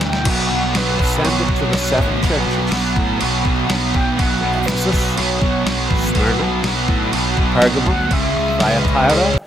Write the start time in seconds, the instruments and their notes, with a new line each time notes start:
Already playing: picked electric bass D2, distorted electric guitar E2 B2 E3
0.01 soft synth lead G5, snare, closed hi-hat
0.13 snare
0.24 picked electric bass B1, distorted electric guitar B2 F#3 B3, kick, crash
0.30 soft synth lead F#5
0.51 picked electric bass B1
0.63 snare
0.72 picked electric bass B1, distorted electric guitar B2 F#3 B3, snare, crash
0.77 soft synth lead B4
0.99 picked electric bass B1, kick
1.23 picked electric bass B1, distorted electric guitar B2 F#3 B3, soft synth lead C#5, crash
1.48 picked electric bass B1, distorted electric guitar F#3 B3, kick
1.72 picked electric bass B1, distorted electric guitar B2 F#3 B3, soft synth lead C#5, snare, crash
1.98 picked electric bass A1, kick
2.21 picked electric bass B1, distorted electric guitar B2 F#3 B3, soft synth lead B4, kick, crash
2.46 picked electric bass B1
2.69 picked electric bass B1, distorted electric guitar B2 F#3 B3, snare, crash
2.96 picked electric bass A2, kick
3.19 picked electric bass B1, distorted electric guitar B2 F#3 B3, crash
3.43 picked electric bass B1, distorted electric guitar F#3 B3, kick
3.67 picked electric bass B1, distorted electric guitar B2 F#3 B3, snare, crash
3.94 picked electric bass B1, soft synth lead G5, kick
4.17 picked electric bass B1, distorted electric guitar B2 F#3 B3, soft synth lead F#5, kick, crash
4.43 picked electric bass B1
4.66 picked electric bass B1, distorted electric guitar B2 F#3, soft synth lead B4, snare, crash
4.70 distorted electric guitar B3
4.93 picked electric bass B1, kick
5.16 picked electric bass B1, distorted electric guitar B2 F#3 B3, soft synth lead C#5, crash
5.39 picked electric bass B1, distorted electric guitar B3, soft synth lead C#5, kick
5.45 distorted electric guitar F#3
5.65 picked electric bass B1, distorted electric guitar B2 F#3 B3, snare, crash
5.88 picked electric bass A1, soft synth lead B4, kick
6.15 picked electric bass B1, distorted electric guitar B2 F#3 B3, kick, crash
6.39 picked electric bass B1
6.63 picked electric bass B1, distorted electric guitar B2 F#3 B3, snare, crash
6.88 picked electric bass A2, kick
7.12 picked electric bass B1, distorted electric guitar B2 F#3 B3, crash
7.36 picked electric bass B1, distorted electric guitar F#3 B3, kick
7.61 picked electric bass B1, distorted electric guitar B2 F#3 B3, snare, crash
7.86 picked electric bass D2, soft synth lead F#5, kick
8.10 picked electric bass C#2, distorted electric guitar C#3 G#3 C#4, soft synth lead E5, kick, crash
8.36 picked electric bass C#2
8.48 snare
8.59 picked electric bass C#2, distorted electric guitar C#3 G#3 C#4, snare, crash
8.64 soft synth lead B4
8.84 picked electric bass C#2, kick
9.07 picked electric bass C#2, distorted electric guitar C#3 G#3 C#4, crash
9.13 soft synth lead C#5
9.32 picked electric bass C#2, distorted electric guitar C#4, kick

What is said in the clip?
and send it to the seven churches to Ephesus, Smyrna, Pergamum, Thyatira,